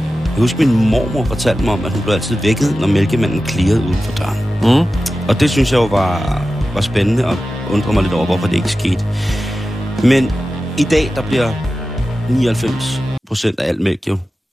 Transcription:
0.00 0.22 D#1 medium
0.00 0.25 D#2 loud
0.00 3.90 F3 medium
0.00 3.90 G4 medium
0.00 3.90 C5 medium
0.25 0.57 F1 loud
0.25 0.58 F2 loud
0.25 kick loud
0.25 open hi-hat medium
0.59 0.91 C2 medium
0.59 0.92 C3 loud
0.59 snare loud
0.59 open hi-hat medium
0.92 1.56 B1 loud
0.92 1.59 B2 loud
0.92 kick loud
0.92 open hi-hat medium
1.26 kick loud
1.26 open hi-hat medium
1.59 1.91 F1 loud
1.59 1.92 F2 loud
1.59 kick loud
1.59 open hi-hat medium
1.92 2.56 D#1 medium
1.92 2.59 D#2 medium
1.92 snare loud
1.92 open hi-hat medium
2.26 open hi-hat medium
2.59 3.23 D#2 loud
2.59 3.25 D#3 loud
2.59 snare medium
2.92 high tom medium
3.09 high tom medium
3.25 3.90 D#1 medium
3.25 3.92 D#2 loud
3.25 mid tom loud
3.60 floor tom loud
3.76 floor tom loud
3.92 4.90 G#1 loud
3.92 4.93 G#2 loud
3.92 13.18 G#3 medium
3.92 13.18 A#4 medium
3.92 13.18 D#5 medium
3.92 kick loud
3.92 crash loud
4.27 open hi-hat medium
4.60 snare loud
4.60 open hi-hat medium
4.94 5.57 F1 medium
4.94 5.60 F2 medium
4.94 kick loud
4.94 open hi-hat medium
5.27 open hi-hat medium
5.61 5.92 G#1 loud
5.61 5.94 G#2 loud
5.61 kick loud
5.61 open hi-hat medium
5.94 6.25 D#2 loud
5.94 6.27 D#3 loud
5.94 snare loud
5.94 open hi-hat loud
6.27 6.59 D2 medium
6.27 6.61 D3 loud
6.27 kick loud
6.27 open hi-hat medium
6.61 7.25 A#1 loud
6.61 7.28 A#2 loud
6.61 kick loud
6.61 open hi-hat medium
6.95 open hi-hat medium
7.28 7.91 C2 loud
7.28 7.95 C3 loud
7.28 snare loud
7.28 open hi-hat medium
7.63 open hi-hat medium
7.95 8.58 F2 loud
7.95 8.62 F3 loud
7.95 kick loud
7.95 open hi-hat medium
8.29 open hi-hat medium
8.62 9.26 G#1 loud
8.62 9.28 G#2 loud
8.62 snare loud
8.62 open hi-hat medium
8.96 open hi-hat medium
9.29 10.26 G#1 loud
9.29 10.30 G#2 loud
9.29 kick loud
9.29 open hi-hat loud
9.62 open hi-hat medium
9.96 snare loud
9.96 open hi-hat medium
10.29 10.93 F1 medium
10.29 10.97 F2 loud
10.29 kick loud
10.29 open hi-hat medium
10.62 open hi-hat loud
10.96 11.29 G#1 loud
10.96 11.30 G#2 loud
10.96 kick loud
10.96 open hi-hat medium
11.30 11.63 D#2 loud
11.30 11.64 D#3 loud
11.30 snare loud
11.30 open hi-hat medium
11.64 11.96 D2 loud
11.64 11.97 D3 loud
11.64 kick loud
11.64 open hi-hat medium
11.98 12.61 A#1 loud
11.98 12.65 A#2 loud
11.98 kick loud
11.98 open hi-hat medium
12.33 open hi-hat medium
12.65 13.18 C2 loud
12.65 13.18 C3 loud
12.65 snare loud
12.65 open hi-hat medium
12.99 open hi-hat medium

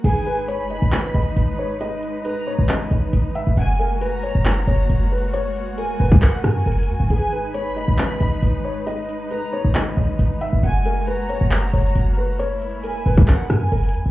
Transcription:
0.04 0.61 G#1 loud
0.04 3.54 G#3 medium
0.04 3.54 D#4 medium
0.04 0.25 G#4 loud
0.04 3.54 B4 medium
0.04 0.46 G#5 loud
0.04 closed hi-hat medium
0.04 crash loud
0.26 0.47 B4 medium
0.26 closed hi-hat medium
0.48 0.69 C#5 medium
0.48 1.77 B5 loud
0.48 closed hi-hat medium
0.60 0.81 F#1 loud
0.70 1.12 D#5 medium
0.70 closed hi-hat medium
0.82 1.13 G#1 loud
0.92 clap loud
0.92 closed hi-hat medium
1.14 1.36 G#1 loud
1.14 1.56 D#5 medium
1.14 closed hi-hat medium
1.22 closed hi-hat medium
1.29 closed hi-hat soft
1.37 2.55 G#1 loud
1.37 closed hi-hat medium
1.59 1.79 C#5 medium
1.81 2.22 D#5 loud
1.81 closed hi-hat medium
2.03 closed hi-hat medium
2.25 2.46 B4 medium
2.25 2.66 A#5 medium
2.25 closed hi-hat medium
2.47 2.68 C#5 medium
2.59 2.90 G#1 loud
2.69 2.89 D#5 medium
2.69 clap loud
2.69 closed hi-hat medium
2.91 3.12 G#1 loud
2.91 3.32 D#5 medium
2.91 closed hi-hat medium
3.13 3.45 G#1 loud
3.13 closed hi-hat medium
3.35 3.56 E5 medium
3.35 closed hi-hat medium
3.47 3.57 G#1 loud
3.57 4.32 F#1 loud
3.57 7.07 G#3 medium
3.57 7.07 A#3 medium
3.57 7.07 F#4 medium
3.57 3.78 F#5 loud
3.57 3.99 G#5 loud
3.57 closed hi-hat medium
3.79 4.00 A#4 medium
3.79 closed hi-hat medium
4.01 4.22 B4 medium
4.01 5.30 A#5 loud
4.01 closed hi-hat medium
4.23 4.65 C#5 medium
4.23 closed hi-hat medium
4.35 4.66 F#1 loud
4.45 clap loud
4.45 closed hi-hat medium
4.67 4.89 F#1 loud
4.67 5.09 C#5 medium
4.67 closed hi-hat medium
4.75 closed hi-hat medium
4.82 closed hi-hat soft
4.90 5.96 F#1 loud
4.90 closed hi-hat medium
5.12 5.32 B4 medium
5.33 5.75 C#5 loud
5.33 closed hi-hat medium
5.56 closed hi-hat medium
5.78 5.99 A#4 medium
5.78 6.19 G#5 loud
5.78 closed hi-hat medium
6.00 6.21 F#1 loud
6.00 6.21 B4 medium
6.12 kick loud
6.22 6.63 A#4 medium
6.22 6.43 F#5 medium
6.22 clap loud
6.22 closed hi-hat medium
6.44 6.65 F#2 loud
6.44 7.06 G#5 medium
6.44 cross-stick loud
6.44 closed hi-hat medium
6.66 6.90 F#1 loud
6.66 6.87 A#4 medium
6.66 closed hi-hat medium
6.72 closed hi-hat medium
6.78 closed hi-hat medium
6.83 closed hi-hat medium
6.88 6.99 F#2 loud
6.88 closed hi-hat medium
7.00 7.10 F#1 loud
7.10 7.67 G#1 loud
7.10 14.11 G#3 medium
7.10 10.60 D#4 medium
7.10 7.31 G#4 loud
7.10 10.60 B4 medium
7.10 7.52 G#5 loud
7.10 closed hi-hat medium
7.32 7.53 B4 medium
7.32 closed hi-hat medium
7.54 7.75 C#5 medium
7.54 8.83 B5 loud
7.54 closed hi-hat medium
7.66 7.87 F#1 loud
7.76 8.18 D#5 medium
7.76 closed hi-hat medium
7.88 8.19 G#1 loud
7.98 clap loud
7.98 closed hi-hat medium
8.20 8.42 G#1 loud
8.20 8.62 D#5 medium
8.20 closed hi-hat medium
8.28 closed hi-hat medium
8.35 closed hi-hat soft
8.42 9.60 G#1 loud
8.42 closed hi-hat medium
8.64 8.85 C#5 medium
8.87 9.28 D#5 loud
8.87 closed hi-hat medium
9.09 closed hi-hat medium
9.31 9.52 B4 medium
9.31 9.72 A#5 medium
9.31 closed hi-hat medium
9.53 9.74 C#5 medium
9.65 9.96 G#1 loud
9.75 9.95 D#5 medium
9.75 clap loud
9.75 closed hi-hat medium
9.97 10.18 G#1 loud
9.97 10.38 D#5 medium
9.97 closed hi-hat medium
10.19 10.51 G#1 loud
10.19 closed hi-hat medium
10.41 10.62 E5 medium
10.41 closed hi-hat medium
10.53 10.63 G#1 loud
10.63 11.38 F#1 loud
10.63 14.11 A#3 medium
10.63 12.38 F#4 medium
10.63 10.84 F#5 loud
10.63 11.05 G#5 loud
10.63 closed hi-hat medium
10.85 11.06 A#4 medium
10.85 closed hi-hat medium
11.07 11.28 B4 medium
11.07 12.36 A#5 loud
11.07 closed hi-hat medium
11.29 11.71 C#5 medium
11.29 closed hi-hat medium
11.41 11.72 F#1 loud
11.51 clap loud
11.51 closed hi-hat medium
11.73 11.95 F#1 loud
11.73 12.15 C#5 medium
11.73 closed hi-hat medium
11.81 closed hi-hat medium
11.88 closed hi-hat soft
11.95 13.02 F#1 loud
11.95 closed hi-hat medium
12.17 12.38 B4 medium
12.39 14.11 E4 medium
12.39 12.81 C#5 loud
12.39 closed hi-hat medium
12.62 closed hi-hat medium
12.83 13.04 A#4 medium
12.83 13.25 G#5 loud
12.83 closed hi-hat medium
13.06 13.27 F#1 loud
13.06 13.27 B4 medium
13.17 kick loud
13.28 13.69 A#4 loud
13.28 13.49 F#5 loud
13.28 clap loud
13.28 closed hi-hat medium
13.50 13.71 F#2 loud
13.50 14.11 G#5 medium
13.50 cross-stick loud
13.50 closed hi-hat medium
13.72 13.95 F#1 loud
13.72 13.93 A#4 medium
13.72 closed hi-hat medium
13.78 closed hi-hat medium
13.84 closed hi-hat medium
13.89 closed hi-hat medium
13.94 14.05 F#2 loud
13.94 closed hi-hat medium
14.06 14.11 F#1 loud

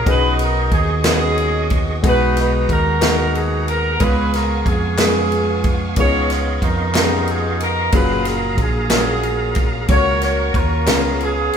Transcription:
0.00 3.96 G#4 medium
0.05 0.68 B1 medium
0.05 1.01 B2 medium
0.05 0.89 B3 medium
0.05 0.90 C#4 medium
0.05 0.90 D#4 medium
0.05 1.02 D#4 medium
0.05 0.90 F#4 medium
0.05 0.91 G#4 medium
0.05 0.39 B4 loud
0.05 2.01 D#5 medium
0.05 2.01 C#6 medium
0.05 kick loud
0.05 ride medium
0.10 0.72 G#4 medium
0.39 0.74 A#4 loud
0.39 ride medium
0.72 1.99 D#2 loud
0.72 1.04 G#4 loud
0.72 kick medium
0.72 ride soft
1.04 1.88 B3 medium
1.04 1.88 C#4 medium
1.04 1.88 D#4 medium
1.04 1.89 F#4 medium
1.04 1.12 A#4 medium
1.04 snare loud
1.04 clap medium
1.04 ride medium
1.08 2.01 C#4 medium
1.08 2.01 D#4 medium
1.08 1.77 G#4 loud
1.13 1.92 B4 medium
1.38 ride soft
1.70 kick medium
1.70 ride soft
2.02 2.65 B1 loud
2.02 2.98 B2 medium
2.02 2.86 G#3 medium
2.02 2.86 B3 medium
2.02 2.86 D#4 medium
2.02 2.87 F#4 medium
2.02 2.87 G#4 medium
2.02 3.98 F#5 medium
2.02 3.98 A#5 medium
2.02 kick loud
2.02 ride medium
2.07 2.70 D#4 medium
2.07 2.71 F#4 medium
2.07 2.36 B4 loud
2.37 2.68 B4 loud
2.37 snare soft
2.37 ride soft
2.69 3.97 D#2 medium
2.69 3.64 D#4 medium
2.69 3.65 F#4 medium
2.69 3.36 A#4 loud
2.69 kick medium
2.69 ride soft
3.00 3.84 B3 medium
3.00 3.85 D#4 medium
3.00 3.85 F#4 medium
3.00 3.85 G#4 medium
3.00 3.84 A#4 medium
3.00 snare loud
3.00 clap medium
3.00 ride medium
3.35 3.68 G#4 medium
3.35 ride soft
3.68 4.01 A#4 loud
3.68 ride soft
4.00 4.62 C#2 medium
4.00 4.95 C#3 medium
4.00 4.83 G#3 medium
4.00 4.83 B3 medium
4.00 7.90 B3 medium
4.00 4.83 C#4 medium
4.00 4.84 F4 medium
4.00 4.95 F4 medium
4.00 4.66 G#4 medium
4.00 4.84 G#4 medium
4.00 4.33 B4 loud
4.00 5.96 F5 medium
4.00 5.96 G#5 medium
4.00 7.90 C#6 medium
4.00 kick loud
4.00 ride medium
4.34 4.67 A#4 loud
4.34 snare soft
4.34 ride soft
4.66 5.93 F2 medium
4.66 4.98 G#4 medium
4.66 kick medium
4.66 ride soft
4.98 5.81 G#3 medium
4.98 5.81 B3 medium
4.98 5.82 B3 medium
4.98 5.82 C#4 medium
4.98 5.82 F4 medium
4.98 5.68 G#4 loud
4.98 5.82 G#4 medium
4.98 snare loud
4.98 clap medium
4.98 ride medium
5.32 ride soft
5.64 kick loud
5.64 ride soft
5.96 6.58 C#2 loud
5.96 6.92 C#3 medium
5.96 6.80 B3 medium
5.96 6.80 C#4 medium
5.96 6.80 D#4 medium
5.96 6.63 F4 medium
5.96 6.81 F4 medium
5.96 6.92 G#4 medium
5.96 6.81 G#4 medium
5.96 6.29 C#5 loud
5.96 7.91 D#5 medium
5.96 9.86 F5 medium
5.96 kick loud
5.96 ride medium
6.30 6.61 C#5 medium
6.30 snare soft
6.30 ride soft
6.62 7.89 F2 medium
6.62 7.57 D#4 medium
6.62 7.57 F4 medium
6.62 7.29 A#4 loud
6.62 kick medium
6.62 ride soft
6.95 7.78 B3 medium
6.95 7.78 C#4 medium
6.95 7.78 D#4 medium
6.95 7.79 F4 medium
6.95 7.02 G4 medium
6.95 snare loud
6.95 clap medium
6.95 ride medium
7.04 7.82 G#4 medium
7.28 7.61 G#4 medium
7.28 ride soft
7.60 7.94 A#4 medium
7.60 ride soft
7.92 8.59 F#1 loud
7.92 8.76 A#2 medium
7.92 8.76 F#3 medium
7.92 8.76 C#4 medium
7.92 8.76 F4 medium
7.92 8.88 F4 medium
7.92 9.87 G#4 medium
7.92 8.59 G#4 medium
7.92 8.77 G#4 medium
7.92 8.25 B4 loud
7.92 9.87 A#5 medium
7.92 kick loud
7.92 ride medium
8.25 8.59 A#4 medium
8.25 snare soft
8.25 ride soft
8.58 9.85 A#1 medium
8.58 8.91 G#4 medium
8.58 kick medium
8.58 ride soft
8.90 9.75 F#3 medium
8.90 9.74 A#3 medium
8.90 9.74 C#4 medium
8.90 9.86 C#4 medium
8.90 9.86 F4 medium
8.90 9.75 F4 medium
8.90 9.61 G#4 medium
8.90 9.75 A#4 medium
8.90 snare loud
8.90 clap medium
8.90 ride medium
9.23 ride soft
9.55 kick medium
9.55 ride soft
9.88 10.50 C#2 loud
9.88 10.83 C#3 medium
9.88 10.72 A#3 medium
9.88 10.72 C#4 medium
9.88 10.72 F#4 medium
9.88 10.84 F#4 medium
9.88 9.96 A4 medium
9.88 10.87 A#4 medium
9.88 10.55 A#4 medium
9.88 11.56 C#5 medium
9.88 10.73 C#5 medium
9.88 10.21 C#5 loud
9.88 10.86 C#6 medium
9.88 kick loud
9.88 ride medium
9.96 10.76 A#4 medium
10.22 10.53 C#5 loud
10.22 snare soft
10.22 ride soft
10.54 10.88 D#2 medium
10.54 11.21 F4 medium
10.54 11.21 A#4 loud
10.54 kick medium
10.54 ride soft
10.86 11.49 C#2 loud
10.86 11.56 C#3 medium
10.86 11.56 B3 medium
10.86 11.56 C#4 medium
10.86 11.56 F4 medium
10.86 11.56 G#4 medium
10.86 11.56 C#5 medium
10.86 11.56 F5 medium
10.86 snare loud
10.86 clap medium
10.86 ride medium
11.21 11.56 B3 medium
11.21 11.56 F4 medium
11.21 11.56 G#4 loud
11.21 ride soft

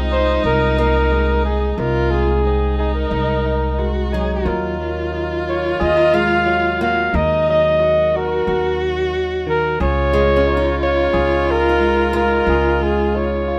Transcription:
0.00 0.40 C2 medium
0.00 1.74 C3 medium
0.00 1.11 G#3 medium
0.00 1.55 C4 medium
0.00 1.74 C4 medium
0.00 0.11 D#4 medium
0.00 1.75 D#4 soft
0.00 1.80 D#4 loud
0.00 1.95 F4 soft
0.00 1.77 G#4 medium
0.11 0.43 D#4 medium
0.11 0.42 C5 medium
0.44 1.74 C2 medium
0.44 0.78 D#4 medium
0.44 0.76 A#4 loud
0.78 2.90 A#3 medium
0.78 1.45 D#4 medium
0.78 1.41 A#4 medium
1.12 1.74 G#3 medium
1.45 1.79 D#4 medium
1.45 1.73 G#4 medium
1.73 1.80 G#4 medium
1.78 3.08 C2 medium
1.78 4.43 C3 medium
1.78 2.80 D#4 medium
1.78 2.44 F4 loud
1.78 2.12 A#4 medium
2.11 3.78 G#3 medium
2.11 2.78 G#4 medium
2.44 4.43 C4 medium
2.44 3.80 D#4 medium
2.78 3.12 D#4 medium
2.78 2.94 G#4 medium
2.95 3.92 A#4 medium
3.11 4.42 C2 medium
3.11 3.46 D#4 medium
3.46 4.13 D#4 medium
3.78 4.42 G#3 medium
3.78 4.14 F#4 medium
4.13 4.76 F#3 medium
4.13 4.47 D#4 medium
4.13 4.47 G#4 medium
4.45 5.76 D#2 medium
4.45 7.09 D#3 medium
4.45 4.80 F#3 medium
4.45 5.12 D#4 medium
4.45 7.14 F4 loud
4.45 5.80 A#4 medium
4.80 6.45 F#3 medium
5.12 7.81 D#4 medium
5.49 5.83 C#5 medium
5.80 7.10 D#2 medium
5.80 5.97 G#4 medium
5.80 6.16 D#5 medium
5.97 7.14 A#4 medium
6.14 8.25 G#3 medium
6.14 6.81 F5 loud
6.46 7.47 F#3 medium
6.81 8.92 A#3 medium
6.81 7.10 F#4 medium
6.81 7.17 F5 loud
7.13 8.43 D#2 medium
7.13 9.14 D#3 medium
7.13 7.81 D#4 loud
7.13 9.77 A#4 medium
7.13 7.48 D#5 medium
7.49 9.81 F#3 medium
7.49 8.18 D#5 medium
7.80 9.83 D#4 medium
7.80 9.79 F#4 loud
8.16 8.47 F#4 medium
8.16 8.82 A#4 medium
8.47 9.76 D#2 medium
8.47 8.81 F#4 medium
9.47 9.80 D#3 medium
9.47 9.79 A#4 medium
9.80 11.09 C#2 medium
9.80 12.46 C#3 medium
9.80 13.58 F4 loud
9.80 11.13 G#4 medium
9.80 10.77 C#5 loud
10.13 11.80 G#3 medium
10.13 12.12 G#3 medium
10.36 12.44 C#4 soft
10.47 12.43 D#4 medium
10.57 11.68 D#4 soft
10.81 11.47 F4 medium
10.81 11.53 C#5 loud
11.14 12.43 C#2 medium
11.14 12.49 G#4 medium
11.47 12.15 F4 medium
11.47 12.15 A#4 medium
11.69 13.58 D#4 soft
11.80 12.81 G#3 medium
12.13 13.58 G#3 medium
12.13 13.18 F4 medium
12.13 12.85 A#4 medium
12.47 13.58 C#2 medium
12.47 13.58 C#3 medium
12.47 13.58 G#4 medium
12.81 13.58 G#3 medium
12.81 13.18 G#4 medium
13.15 13.58 D#4 medium
13.15 13.58 C#5 medium
13.48 13.58 F4 medium

